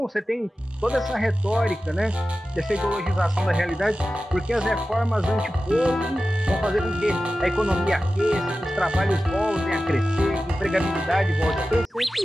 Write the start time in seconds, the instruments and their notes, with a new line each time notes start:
0.58 fingered electric bass C2, long guiro
0.88 accordion C4 E4 G4, short guiro
1.05 short guiro
1.20 fingered electric bass G2, long guiro
1.51 fingered electric bass G2, accordion C4 E4 G4, short guiro
1.67 short guiro
1.82 fingered electric bass F2, long guiro
2.12 accordion C4 F4 A4, short guiro
2.29 accordion A5, short guiro
2.44 fingered electric bass C2, accordion F5, long guiro
2.60 accordion E5
2.75 fingered electric bass C2, accordion C4 F4 A4 C5, short guiro
2.91 short guiro
3.06 fingered electric bass G2, bombo low, bombo rim, long guiro
3.37 accordion B3 D4 G4, bombo rim, short guiro
3.53 bombo rim, short guiro
3.68 fingered electric bass D2, bombo rim, long guiro
3.98 fingered electric bass D2, accordion B3 D4 G4, bombo low, bombo rim, short guiro
4.15 bombo rim, short guiro
4.30 fingered electric bass C2, bombo low, bombo rim, long guiro
4.61 accordion C4 E4 G4, bombo rim, short guiro
4.77 bombo rim, short guiro
4.92 fingered electric bass G2, bombo rim, long guiro
5.23 fingered electric bass G2, accordion C4 E4 A4, bombo low, bombo rim, short guiro
5.39 bombo rim, short guiro
5.54 fingered electric bass C2, bombo low, bombo rim, long guiro
5.70 transistor combo organ E4, high conga
5.84 fingered electric bass E2, accordion C4 E4 G4, bombo rim, high conga, short guiro
6.01 transistor combo organ G4, bombo rim, short guiro
6.16 fingered electric bass G2, transistor combo organ A4, bombo rim, long guiro
6.47 fingered electric bass C2, accordion C4 E4 G4, bombo low, bombo rim, high conga, short guiro
6.63 transistor combo organ G4, bombo rim, short guiro
6.78 fingered electric bass F2, transistor combo organ F4, bombo low, bombo rim, long guiro
6.94 high conga
7.08 fingered electric bass A2, accordion C4 F4 A4, bombo rim, high conga, short guiro
7.25 bombo rim, short guiro
7.39 fingered electric bass C2, bombo rim, long guiro
7.70 fingered electric bass F2, accordion C4 F4 A4, bombo low, bombo rim, high conga, short guiro
7.87 bombo rim, short guiro
8.01 fingered electric bass G2, bombo low, bombo rim, long guiro
8.19 transistor combo organ F4
8.32 fingered electric bass B2, accordion B3 D4 G4, bombo rim, high conga, short guiro
8.47 transistor combo organ G4, bombo rim, short guiro
8.63 fingered electric bass D2, transistor combo organ A4, bombo rim, long guiro
8.94 fingered electric bass G2, accordion B3 D4 G4, bombo low, bombo rim, high conga, short guiro
9.09 transistor combo organ G4, bombo rim, short guiro
9.25 fingered electric bass C2, transistor combo organ E4, bombo low, bombo rim, long guiro
9.56 fingered electric bass E2, accordion C4 E4 G4, bombo rim, high conga, short guiro
9.72 bombo rim, short guiro
9.86 fingered electric bass G2, bombo rim, long guiro
10.18 fingered electric bass C2, accordion C4 E4 G4, bombo low, bombo rim, high conga, short guiro
10.34 bombo rim, short guiro
10.49 fingered electric bass C2, bombo low, bombo rim, high timbale, long guiro
10.65 transistor combo organ E4, high conga
10.80 fingered electric bass E2, accordion C4 E4 G4, bombo rim, high conga, high timbale, short guiro
10.94 transistor combo organ G4, bombo rim, high timbale, short guiro
11.10 fingered electric bass G2, transistor combo organ A4, bombo rim, high timbale, long guiro
11.42 fingered electric bass C2, accordion C4 E4 G4, bombo low, bombo rim, high conga, high timbale, short guiro
11.56 transistor combo organ G4, bombo rim, high timbale, short guiro
11.71 fingered electric bass F2, transistor combo organ F4, bombo low, bombo rim, high timbale, long guiro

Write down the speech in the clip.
você tem toda essa retórica, né, dessa ideologização da realidade porque as reformas anti-povo vão fazer com que a economia aqueça, que os trabalhos voltem a crescer, que a empregabilidade volte a crescer.